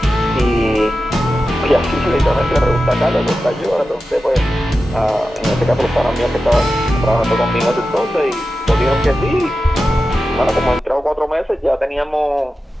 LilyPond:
<<
  \new Staff \with { instrumentName = "Cor anglais" } { \time 6/8 \key e \minor \tempo 4. = 56 a'8 g'8 e'8 a'8 g'8 e'8 | e'2 r4 | r2. | a'8 g'8 e'8 a'8 g'8 e'8 |
a'8 g'8 e'8 a'8 g'8 e'8 | }
  \new Staff \with { instrumentName = "Distorted electric guitar" } { \clef bass \time 6/8 \key e \minor <a, e a>8 <e, b,>8 r8 <e, b,>8 <e, b, e>4 | <e, b, e>8 <e, b,>8 <ais, f ais>8 r4. | <a, e a>8 <e, b,>8 r8 <e, b,>8 <e, b, e>4 | <e, b, e>8 <e, b,>8 <ais, f ais>8 r4. |
<a, e a>8 <e, b,>8 r8 <e, b,>8 <e, b, e>4 | }
  \new Staff \with { instrumentName = "Distorted electric guitar" } { \clef bass \time 6/8 \key e \minor <a, e a>8 <e, b,>8 r8 <e, b,>8 <e, b, e>4 | <e, b, e>8 <e, b,>8 <ais, f ais>8 r4. | <a, e a>8 <e, b,>8 r8 <e, b,>8 <e, b, e>4 | <e, b, e>8 <e, b,>8 <ais, f ais>8 r4. |
<a, e a>8 <e, b,>8 r8 <e, b,>8 <e, b, e>4 | }
  \new Staff \with { instrumentName = "Fingered electric bass" } { \clef bass \time 6/8 \key e \minor a,,8 e,,8 r8 e,,8 e,,4 | e,,8 e,,8 ais,,8 r4. | a,,8 e,,8 r8 e,,8 e,,4 | e,,8 e,,8 ais,,8 r4. |
a,,8 e,,8 r8 e,,8 e,,4 | }
  \new DrumStaff \with { instrumentName = "Drums" } \drummode { \time 6/8 <bd cymr>8 <bd cymr>8 cymr8 <cymr sn>8 cymr8 cymr8 | <bd cymr>8 <bd cymr>8 cymr8 <cymr sn>8 cymr8 cymr8 | <bd cymr>8 <bd cymr>8 cymr8 <cymr sn>8 cymr8 cymr8 | <cymc bd>8 <bd cymr>8 cymr8 <cymr sn>8 cymr8 cymr8 |
<bd cymr>8 <bd cymr>8 cymr8 <cymr sn>8 cymr8 cymr8 | }
>>